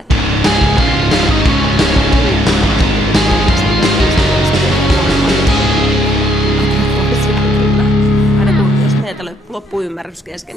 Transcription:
0.10 C#1 C#2 G#2 C#3, kick, crash
0.44 C#1 C#2 G#2 C#3 G#4 G#5, snare, crash
0.60 C#1 C#2 G#2 C#3, kick
0.77 A#1 C#2 G#2 C#3 F4 F5, kick, crash
0.95 C#1
1.11 C#2 G#2 C#3, snare, crash
1.28 G#1 C#2 G#2 C#3 D#4 D#5, kick
1.45 C#1 C#2 G#2 C#3 C#4, kick, crash
1.49 C#5
1.64 C#4 C#5
1.78 C#1 C#2 G#2 C#3, snare, crash
1.96 C#1 C#2 G#2 C#3, kick
2.12 A#1 C#2 G#2 C#3, kick, crash
2.29 C#1
2.47 C#1 C#2 G#2 C#3, snare, crash
2.64 G#1 C#2 G#2 C#3, kick
2.80 G#1 G#2 D#3 G#3, kick, crash
3.14 G#1 G#2 D#3 G#3 G#4 G#5, snare, crash
3.31 G#2 D#3 G#3, kick
3.48 F#2 G#2 D#3 G#3 F4 F5, kick, crash
3.65 G#1
3.82 G#1 G#2 D#3 G#3, snare, crash
4.00 D#1 G#2 D#3 G#3 D#4 D#5, kick
4.17 F#1 F#2 C#3 F#3 D#4 D#5, kick, snare
4.53 F#1 F#2 C#3 F#3, snare
4.71 F#1 F#2 C#3 F#3 C#4 C#5
4.90 D#2 F#2 C#3 F#3, kick, snare
5.08 F#1, snare
5.26 F#1 F#2 C#3 F#3, snare
5.46 C#1 C#2 G#2 C#3 G#3 G#4, kick, crash
5.50 F4

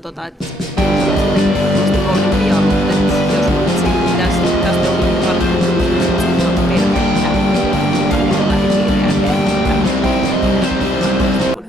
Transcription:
0.40 snare
0.60 snare
0.77 G1 G2 D3 G3 B3 D4 G5, kick, open hi-hat
0.98 C2, snare
1.07 D#5
1.16 G1 G2 D3 G3 B3 D4, kick, open hi-hat
1.35 G2 D3 G3 B3 D4 D5, snare
1.45 kick
1.53 G1 G2 D3 G3 B3 D4, kick, open hi-hat
1.75 G1, snare
1.92 G1 G2 D3 G3 B3 D4, kick, open hi-hat
2.13 G1 G2 D3 G3 B3 D4, snare
2.32 G1 G2 D3 G3 B3 D4 B4, kick, open hi-hat
2.51 G1, snare
2.69 G1 G2 D3 G3 B3 D4, kick, open hi-hat
2.89 G1 G2 D3 G3 B3 D4, snare
3.00 kick
3.09 G1 G2 D3 G3 B3 D4 B4, kick, open hi-hat
3.28 D2, snare
3.47 G1 G2 D3 G3 B3 D4, kick, open hi-hat
3.66 F1 F2 C3 F3 G#3 C4, snare
3.85 F1 F2 C3 F3 G#3 C4 G#5, kick, open hi-hat
4.05 A#1, snare
4.15 F5
4.24 F1 F2 C3 F3 G#3 C4, kick, open hi-hat
4.43 F2 C3 F3 G#3 C4 D#5, snare
4.54 kick
4.62 F1 F2 C3 F3 G#3 C4, kick, open hi-hat
4.83 F1, snare
5.02 F1 F2 C3 F3 G#3 C4, kick, open hi-hat
5.21 F1 F2 C3 F3 G#3 C4, snare
5.40 F1 F2 C3 F3 G#3 C4 C5, kick, open hi-hat
5.61 F1, snare
5.79 F1 F2 C3 F3 G#3 C4, kick, open hi-hat
5.97 F1 F2 C3 F3 G#3 C4, snare
6.09 kick
6.17 F1 F2 C3 F3 G#3 C4 C5, kick, open hi-hat
6.37 C2, snare
6.56 F1 F2 C3 F3 G#3 C4, kick, open hi-hat
6.75 G1 G2 D3 G3 A#3 D4, snare
6.94 G1 G2 D3 G3 A#3 D4 G5, kick, crash
7.15 C2, snare
7.34 G1 G2 D3 G3 A#3 D4, kick, open hi-hat
7.53 G2 D3 G3 A#3 D4, snare
7.63 kick
7.72 G1 G2 D3 G3 A#3 D4 G5, kick, open hi-hat
7.93 G1, snare
8.10 G1 G2 D3 G3 A#3 D4 F5, kick, open hi-hat
8.31 G1 G2 D3 G3 A#3 D4, snare
8.38 D#5
8.49 G1 G2 D3 G3 A#3 D4 D5, kick, open hi-hat
8.69 G1, snare
8.88 G1 G2 D3 G3 A#3 D4, kick, open hi-hat
9.08 G1 G2 D3 G3 A#3 D4, snare
9.17 kick
9.24 G1 G2 D3 A#3 G5, kick, open hi-hat
9.28 G3 D4
9.45 D2, snare
9.64 D2 G2 D3 G3 A#3 D4, kick, open hi-hat
9.84 C2 C3 G3 C4 D#4, snare
10.03 C2 C3 G3 C4 D#4 G5, kick, open hi-hat
10.23 F2, snare
10.32 D#5
10.42 C2 C3 G3 C4 D#4, kick, open hi-hat
10.60 C3 G3 C4 D#4 C5, snare
10.71 kick
10.80 C2 C3 G3 C4 D#4, kick, open hi-hat
11.00 C2, snare
11.19 C2 C3 G3 C4 D#4, kick, open hi-hat
11.39 C2 C3 G3 C4 D#4, snare

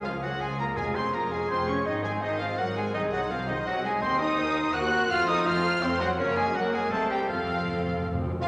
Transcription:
0.03 C#2 F3 F4 G#4 F5
0.22 F#3 G#3 F#4 G#4 F#5
0.40 C#2 F3 G#3 F4 G#4 G#5
0.59 G#3 A#3 G#4 A#4 A#5
0.76 F1 F2 G#3 F4 G#4 G#5
0.94 C4 C#4 F4 C5 C6
1.13 F1 A#3 F4 G#4 A#4 A#5
1.31 G#3 C#4 F4 G#4 G#5
1.49 F1 C4 F4 G#4 C5 C6
1.67 C#4 F4 C#5 C#6
1.85 G#1 D#3 D#4 G#4 D#5
2.04 G#3 C4 G#4 C5 G#5
2.21 G#1 D#3 D#4 G#4 C5 D#5
2.39 F3 C4 F4 C5 F5
2.57 G#1 F#3 D#4 F#4 G#4 A#4 F#5
2.76 G#3 C4 G#4 C5 G#5
2.94 C2 D#3 C4 D#4 G#4 D#5
3.12 F#3 D#4 F#4 C5 F#5
3.30 C2 F3 C4 F4 G#4 C5 F5
3.48 D#3 D#4 C5 D#5
3.65 C2 F#3 C4 F#4 G#4 D#5 F#5
3.84 G#3 D#4 G#4 C5 G#5
4.01 D#2 A#3 C4 A#4 C5 D#5 C6
4.19 C4 D#4 C5 D#5 D#6
4.38 D#2 A#3 A#4 C5
4.57 C4 C5
4.73 D#2 A#3 F#4 A#4 F#5 F#6
4.93 C4 C5
5.09 F2 A3 F4 A4 F5 F6
5.28 C4 D#4 C5 D#5 D#6
5.46 F2 A3 F4 A4 C5 F5 F6
5.65 C4 C5
5.82 F2 A3 C4 A4 C5 C6
6.00 F#3 C4 F#4 C5 F#5
6.19 F#2 C#3 A#3 C#4 A#4 C#5
6.37 G#3 G#4 G#5
6.55 F#3 A#3 F#4 A#4 F#5 G#5
6.60 F#5
6.73 G#3 G#4 G#5
6.91 C2 A3 C4 A4 A#4 C5 A5
7.10 G3 G4 G5
7.28 F2 F3 C4 F4 A4 F5
7.37 F2
7.44 F2
7.52 F2
7.59 F2
7.67 F2
7.75 F2
7.83 F2
7.91 F2
7.98 F2
8.06 F2
8.13 F2
8.21 F2
8.29 F2
8.41 A#1 A#2 F3 C#4 F4 F5

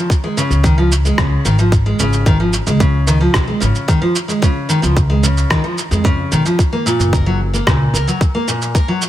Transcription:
0.10 kick, cabasa
0.24 G#3
0.37 C#3, cabasa
0.50 C#2, cabasa
0.63 D#3, kick, cabasa
0.78 F3
0.92 cabasa
1.05 G#3, cabasa
1.18 C#2 C#3, kick, cross-stick, cabasa
1.45 G#1 D#3, cabasa
1.59 F3, cabasa
1.72 kick, cabasa
1.86 G#3
1.99 G#1 C#3, cabasa
2.13 cabasa
2.26 D#3, kick, cabasa
2.40 F3
2.53 cabasa
2.67 C#2 G#3, cabasa
2.80 C#3, kick, cabasa
3.07 D#3, cabasa
3.21 F3
3.34 B1, kick, cross-stick, cabasa
3.48 G#3
3.60 G#1 C#3, cabasa
3.75 cabasa
3.88 D#3, kick, cabasa
4.02 F3
4.15 cabasa
4.28 G#3, cabasa
4.42 C#3, kick, cabasa
4.69 D#3, cabasa
4.82 C#2 F3, cabasa
4.97 kick, cabasa
5.10 G#3
5.23 C#3, cabasa
5.37 cabasa
5.50 D#3, kick, cross-stick, cabasa
5.64 F3
5.78 cabasa
5.91 F2 G#3, cabasa
6.04 C#3, kick, cabasa
6.32 B1 D#3, cabasa
6.45 F3, cabasa
6.59 kick, cabasa
6.73 A#3
6.86 A#2, cabasa
6.99 F#1, cabasa
7.13 A#4, kick, cabasa
7.26 F#3
7.53 A#3, cabasa
7.67 C#2 A#2, kick, cross-stick, cabasa
7.93 C#2 A#4, cabasa
8.07 F#3, cabasa
8.21 kick, cabasa
8.35 A#3
8.48 A#2, cabasa
8.62 cabasa
8.75 A#4, kick, cabasa
8.88 F#3
9.02 cabasa

